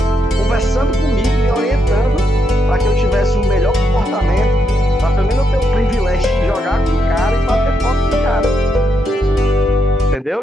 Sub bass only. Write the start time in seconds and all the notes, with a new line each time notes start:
0.00 F1
0.30 F1
0.62 E1
0.93 F1
1.24 G1
1.71 G1
1.86 G1
2.17 G1
2.49 G1
2.80 G1
3.11 F#1
3.42 F#1
3.74 G1
4.21 G1
4.36 G1
4.68 G1
4.99 G1
5.30 G1
5.61 F#1
5.93 D1
6.24 F1
6.71 F1
6.87 F1
7.18 F1
7.49 F1
7.80 F1
8.11 E1
8.43 F1
8.74 G1
9.21 G1
9.37 G1
9.68 G1
9.99 G1